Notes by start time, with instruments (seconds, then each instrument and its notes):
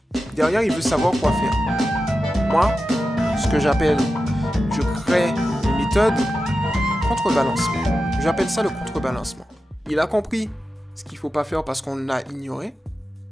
0.15 snare
0.42 snare
0.69 flute E5, snare
0.85 snare
0.97 flute G5, snare
1.13 snare
1.24 slap bass C2, reed electric piano A#2 D3 E3 A3, clean electric guitar A#3 E4 A4, flute A#5, kick, closed hi-hat
1.39 muted clean electric guitar stroke
1.51 muted clean electric guitar stroke, kick, closed hi-hat
1.66 slap bass A#1, clean electric guitar A#3 E4 A#4, flute G5
1.79 reed electric piano A#2 D3 E3 A3, muted clean electric guitar stroke, snare, clap, closed hi-hat, tambourine
1.95 clean electric guitar A#3 E4 A4, muted slap bass stroke
2.07 slap bass G1, flute E5, muted clean electric guitar stroke, closed hi-hat
2.23 horn section E3 D4 A4, muted clean electric guitar stroke
2.34 slap bass C2, reed electric piano A#2 D3 D#3 G3, flute E5, muted clean electric guitar stroke, kick, closed hi-hat
2.41 reed electric piano E3
2.50 clean electric guitar A#3 E4 A4
2.62 horn section E3 D4 A4, kick, closed hi-hat
2.77 flute D#5, muted clean electric guitar stroke, closed hi-hat
2.89 reed electric piano A#2 D3 E3 A#3, horn section G3 E4 A#4, muted clean electric guitar stroke, snare, clap, closed hi-hat, tambourine
3.05 muted clean electric guitar stroke
3.17 slap bass A#1, clean electric guitar A#3 E4 A4, flute E5, open hi-hat
3.32 slap bass C#2, flute G5, muted clean electric guitar stroke
3.43 slap bass C2, reed electric piano A#2 D3 D#3 A3, clean electric guitar A#3 E4 A4, kick, closed hi-hat
3.51 reed electric piano E3
3.59 muted clean electric guitar stroke
3.72 muted clean electric guitar stroke, kick, closed hi-hat
3.87 slap bass A#1, clean electric guitar A#3 E4 A4
3.99 reed electric piano A#2 D3 E3 A#3, muted clean electric guitar stroke, snare, clap, closed hi-hat, tambourine
4.15 clean electric guitar A#3 E4 A4
4.26 slap bass G1, closed hi-hat
4.42 horn section G3 E4 A#4, muted clean electric guitar stroke
4.53 slap bass C2, reed electric piano A#2 D3 E3 A3, muted clean electric guitar stroke, kick, closed hi-hat
4.71 clean electric guitar A#3 E4 A4
4.81 horn section G3 E4 A#4, kick, closed hi-hat
4.96 muted clean electric guitar stroke, closed hi-hat
5.08 reed electric piano A#2 D3 E3 G#3, horn section G3 E4 A#4, flute E5, muted clean electric guitar stroke, snare, clap, closed hi-hat, tambourine
5.16 reed electric piano A#3
5.25 muted clean electric guitar stroke
5.35 slap bass A#1, clean electric guitar A#3 E4 A4, flute G5, open hi-hat
5.52 slap bass C#2, clean electric guitar A#3 E4 A4
5.63 slap bass C2, reed electric piano A#2 D3 E3 A3, clean electric guitar A#3 E4 A4, flute A#5, kick, closed hi-hat
5.79 muted clean electric guitar stroke
5.91 muted clean electric guitar stroke, kick, closed hi-hat
6.07 slap bass A#1, clean electric guitar A#3 E4 A#4, flute G5
6.18 reed electric piano A#2 D3 E3 A3, muted clean electric guitar stroke, snare, clap, closed hi-hat, tambourine
6.34 clean electric guitar A#3 E4 A4, muted slap bass stroke
6.46 slap bass G1, flute A#5, closed hi-hat
6.62 horn section G3 E4 A#4, muted clean electric guitar stroke
6.73 slap bass C2, reed electric piano A#2 D3 E3 G3, flute C6, muted clean electric guitar stroke, kick, closed hi-hat
6.90 clean electric guitar A#3 E4 A4
7.01 horn section G3 E4 A#4, flute A#5, muted clean electric guitar stroke, kick, closed hi-hat
7.17 muted clean electric guitar stroke, closed hi-hat
7.29 reed electric piano A#2 D3 E3 A#3, horn section G3 E4 A#4, muted clean electric guitar stroke, snare, clap, closed hi-hat, tambourine
7.46 muted clean electric guitar stroke
7.56 slap bass A#1, clean electric guitar A#3 E4 A4, flute C6, open hi-hat
7.73 slap bass E2, muted clean electric guitar stroke
7.83 slap bass D#2, reed electric piano C#3 F3 G3 A3, clean electric guitar G3 C#4 F4, flute G5, kick, closed hi-hat
7.92 reed electric piano A#3
8.01 muted clean electric guitar stroke
8.12 muted clean electric guitar stroke, kick, closed hi-hat
8.28 slap bass C#2, clean electric guitar G3 C#4 F4
8.40 reed electric piano C#3 F3 G3 A#3, muted clean electric guitar stroke, snare, clap, closed hi-hat, tambourine
8.56 clean electric guitar G3 C#4 F4, muted slap bass stroke
8.67 slap bass A#1, muted clean electric guitar stroke, closed hi-hat
8.84 horn section G3 F4 A#4, muted clean electric guitar stroke
8.95 slap bass C#2, reed electric piano C#3 F3 G3 A#3, muted clean electric guitar stroke, kick, closed hi-hat
9.10 clean electric guitar G3 C#4 F4
9.23 horn section G3 F4 A#4, muted clean electric guitar stroke, kick, closed hi-hat
9.38 muted clean electric guitar stroke
9.49 reed electric piano C#3 F3 G3 C4, clean electric guitar G3 C#4 G4, horn section G3 F4 A#4, snare, clap, closed hi-hat, tambourine
9.78 slap bass C2, muted clean electric guitar stroke, open hi-hat
9.94 slap bass E2, clean electric guitar G3 C#4 F4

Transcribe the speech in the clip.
Derrière, il veut savoir quoi faire. Moi, ce que j'appelle, je crée mes méthodes contrebalancement. J'appelle ça le contrebalancement il a compris ce qu'il ne faut pas faire parce qu'on l'a ignoré,